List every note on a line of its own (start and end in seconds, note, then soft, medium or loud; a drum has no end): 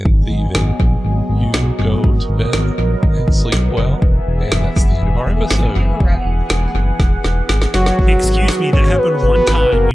0.05 0.23 G#1 loud
0.05 3.98 F#3 medium
0.05 7.95 B3 medium
0.05 2.02 G#4 medium
0.05 3.98 D#5 medium
0.05 kick medium
0.30 0.47 G#1 medium
0.55 0.72 G#1 loud
0.55 snare loud
0.80 0.97 A#1 medium
0.80 kick medium
1.05 1.22 G#1 medium
1.29 1.47 G#1 loud
1.54 1.72 B1 medium
1.54 snare loud
1.79 1.96 F#1 medium
2.04 2.21 G#1 loud
2.04 4.00 A#4 medium
2.04 kick loud
2.29 2.46 G#1 medium
2.53 2.71 G#1 loud
2.53 snare loud
2.78 2.96 A#1 medium
3.03 3.20 G#1 loud
3.03 kick medium
3.28 3.45 G#1 medium
3.28 kick medium
3.52 3.70 B1 medium
3.52 snare loud
3.77 3.95 F#1 medium
4.02 4.20 E1 loud
4.02 7.95 E3 medium
4.02 7.95 G#4 medium
4.02 5.98 E5 medium
4.02 kick loud
4.27 4.44 E1 loud
4.52 4.69 E1 loud
4.52 snare loud
4.76 4.94 F#1 medium
4.76 kick medium
5.01 5.19 E1 loud
5.26 5.43 E1 medium
5.51 5.68 G#1 medium
5.51 snare loud
5.76 5.93 F#1 medium
6.00 6.18 E1 loud
6.00 7.97 F#5 medium
6.00 kick loud
6.25 6.42 E1 loud
6.50 6.67 E1 loud
6.50 snare loud
6.75 6.92 F#1 medium
6.99 7.17 E1 medium
6.99 kick medium
6.99 snare soft
7.24 7.42 E1 medium
7.24 snare medium
7.49 7.67 G#1 medium
7.49 snare medium
7.62 snare medium
7.74 7.91 F#1 medium
7.74 8.69 F#4 loud
7.74 snare medium
7.86 snare medium
7.99 8.16 G#1 loud
7.99 9.91 D#3 medium
7.99 9.91 B3 medium
7.99 9.91 F#4 medium
7.99 9.91 G#4 medium
7.99 kick loud
8.24 8.50 G#1 loud
8.48 snare loud
8.73 8.99 G#1 medium
8.73 9.00 C#5 loud
8.73 kick medium
8.98 9.35 B4 loud
9.23 9.40 G#1 loud
9.35 9.70 B4 loud
9.47 9.65 G#1 loud
9.47 snare loud
9.72 9.90 F#1 loud
9.72 9.91 A#4 loud